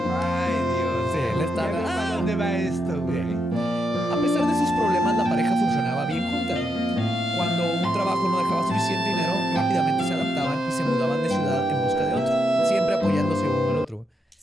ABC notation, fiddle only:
X:1
M:4/4
L:1/8
Q:1/4=69
K:Fmix
V:1 name="Fiddle"
c4- c z3 | d2 a2 g2 f e | f2 c'2 a2 g f | c2 g2 =e2 c2 |]